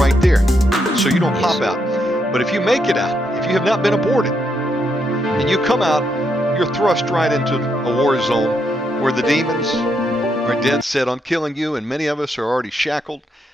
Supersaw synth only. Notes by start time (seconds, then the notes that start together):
1.23 A3 D4 F4 C5
5.23 A3 D4 F4 C5
9.23 A#3 F4 D5 A5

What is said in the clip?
right there. So you don't Yes. pop out. But if you make it out, if you have not been aborted, Hmm. and you come out, you're thrust right into a war zone where the demons are dead set on killing you, and many of us are already shackled